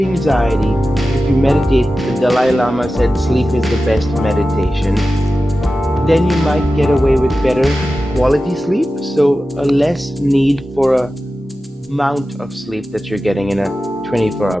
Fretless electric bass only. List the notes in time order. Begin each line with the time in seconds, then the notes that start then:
Already playing: C2
0.30 C2
0.49 G1
1.30 G1
2.97 G1
3.16 D2
3.97 D2
4.63 G1
5.63 G1
5.83 D2
6.64 D2
7.63 D2
7.97 A#1
8.16 G1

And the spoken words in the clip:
anxiety, if you meditate, the Dalai Lama said sleep is the best meditation, then you might get away with better quality sleep, so a less need for a amount of sleep that you're getting in a 24 hour